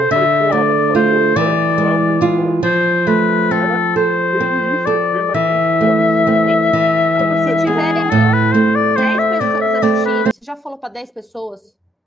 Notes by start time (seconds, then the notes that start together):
Already playing: A4 C5
0.11 D3 E5
0.52 A3 D5
0.95 A3 F4 C5
1.36 E3 D5
1.78 G#3
2.21 G#3 F4
2.63 F3 C5
3.07 A3 B4
3.51 C4 A4
3.96 A4 C5
4.40 C4
4.86 A4 D5
5.34 E3 E5
5.81 A3
6.26 A3 C4
6.73 E3
7.19 G#3
7.66 G#3 B3 G#4
8.10 A2 A4
8.33 B4
8.52 A3 C4 C5
8.76 D5
8.96 A3 C4 C5
9.19 E5
9.40 A3 C4 D5
9.62 E5
9.82 A3 C4 D5
10.05 B4
10.25 A3 C4 C5